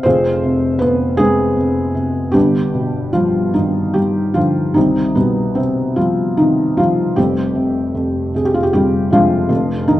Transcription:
felt piano
0.03 F1 F2 C4 F4 G#4 C5
0.44 C3
0.79 F2 B3 B4
1.17 C3 G#3 C4 G#4
1.57 F2
1.95 C3
2.32 G1 G2 G3 B3 D4 G4
2.75 B2
3.13 F3 G3 F4
3.54 G2 D#3 D#4
3.94 G3 G4
4.34 D3 F3 F4
4.74 C2 D#3 G3 C4 D#4
5.15 B2 G3 B3
5.55 C3 C4
5.96 F3 G3 F4
6.37 C3 D#3 D#4
6.77 F3 G3 F4
7.16 F1 F2 G3 C4 G4
7.55 C3
7.95 F2
8.34 C3 G#4
8.45 G4
8.54 F4
8.63 G4
8.73 F2 G3 G4
9.11 C3 F3 G#3 D4 F4
9.49 F1 F2
9.88 D#3 D#4

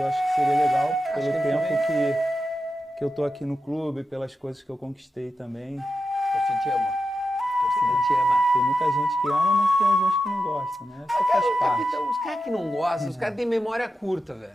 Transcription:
shakuhachi
Already playing: F#5
1.06 E5
5.79 G5
7.40 B5
9.26 C#6 E6
10.26 B5
11.09 B5
12.31 E5

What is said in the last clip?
Eu acho que seria legal Acho que pelo que tempo vem. que, que eu tô aqui no clube, pelas coisas que eu conquistei também. Torcida te ama. Torcida te ama. Tem muita gente que ama, mas tem alguns que não gostam, né? Isso Ah, cara, faz o parte. capitão, os caras que não gostam, os caras têm memória curta, velho.